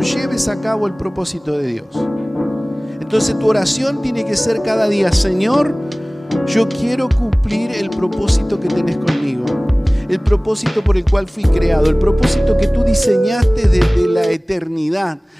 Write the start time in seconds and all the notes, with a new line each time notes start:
Already playing: F3 C#4 E4 A4
0.00 D3 F#3 B3 C4
0.10 C#4
1.94 D3 A3 B3 C#4
1.99 E4
2.35 D3 A3 B3 C#4
2.40 E4
3.14 C#3 A3 B3 C#4
3.19 D3 E4
3.96 C#4 A4
4.18 E4 C#5
4.38 D4 B4
4.57 F#4 D5
4.74 E4 C#5
4.97 D4 B4
5.11 D3 F#3 B3, kick, closed hi-hat
5.16 E4
5.51 D3 F#3 B3, closed hi-hat
5.56 E4
5.92 closed hi-hat
6.30 D3 F#3 B3, closed hi-hat
6.35 C#4
6.71 closed hi-hat
7.11 kick, closed hi-hat
7.33 kick
7.51 F#3 D4, closed hi-hat
7.74 E4
7.89 A3 F#4, closed hi-hat
8.11 C#4 A4, closed hi-hat
8.27 D3 A3 B3 C#4, kick, closed hi-hat
8.32 E4
8.67 D3 A3 B3 C#4, closed hi-hat
8.72 F#4
8.92 closed hi-hat
9.07 snare, closed hi-hat
9.45 D3 A3 B3 C#4, closed hi-hat
9.50 E4
9.69 kick
9.87 kick, closed hi-hat
10.27 kick, closed hi-hat
10.66 snare, closed hi-hat
10.86 kick
11.07 kick, closed hi-hat
11.28 closed hi-hat
11.43 D1 D3 F#3 B3 A4, kick, closed hi-hat, shaker
11.48 E4
11.84 closed hi-hat, shaker
12.22 D3 F#3 B3 C#5, snare, closed hi-hat, shaker
12.27 E4
12.62 closed hi-hat, shaker
13.02 B4, closed hi-hat, shaker
13.42 A4, kick, closed hi-hat, shaker
13.64 A1, kick
13.81 snare, closed hi-hat, shaker
14.22 closed hi-hat, shaker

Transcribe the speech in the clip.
lleves a cabo el propósito de Dios. Entonces tu oración tiene que ser cada día, Señor, yo quiero cumplir el propósito que tenés conmigo el propósito por el cual fui creado, el propósito que tú diseñaste desde la eternidad,